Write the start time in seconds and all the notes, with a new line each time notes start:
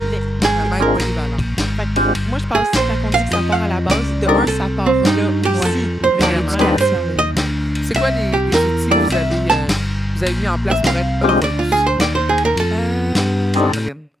Already playing: G1 A#4
0.40 G#1, snare, hi-hat pedal, ride
0.45 G#4
0.79 G#3 C4 D4 F4 G#4 A#4
0.98 A#1, snare, ride
1.38 kick, ride
1.57 G#1, snare, hi-hat pedal, ride
1.96 G#3 C4 D4 F4 G4, ride
2.15 G1, ride
2.54 G1 G#4
2.73 A#1 C5, snare, hi-hat pedal, ride
3.12 F5, ride
3.31 F2 D#5, ride
3.52 F5
3.71 D#5
3.88 C#2 D5, snare, hi-hat pedal, ride
4.27 G3 C4 D4 D#4 A4 A#4
4.46 C2 A4, ride
4.86 C4
5.03 G2 D#4, snare, hi-hat pedal, ride
5.43 G4, ride
5.62 F2 A4, ride
6.00 F2 C5
6.19 D#2 D5, snare, hi-hat pedal, ride
6.59 G3 C4 D4 D#4 A4 B4, ride
6.77 G2 C5, ride
6.96 F2
7.16 D#2 D#5
7.35 D2, snare, hi-hat pedal, ride
7.75 ride
7.94 C2 E5, ride
8.33 G4
8.52 E2 A#4, snare, hi-hat pedal, ride
8.91 G3 A#3 D4 E4 A4 D5, ride
9.09 C2 E5, ride
9.30 snare
9.49 A5, snare
9.67 G1, snare, hi-hat pedal, ride
10.25 A#1, ride
10.71 E5
10.83 C2 F5, snare, hi-hat pedal, ride
11.24 G#3 C4 D4 F4 G4
11.29 D#5
11.41 D2 D5, ride
11.59 F4
11.72 G#4
11.86 C5
11.99 D#2 D5, snare, hi-hat pedal, ride
12.15 C5
12.29 G#4
12.38 ride
12.45 A#4
12.56 F2 A4, ride
13.15 G2, snare, hi-hat pedal, ride
13.54 G3 C4 D4 D#4 A4, ride
13.73 A2, ride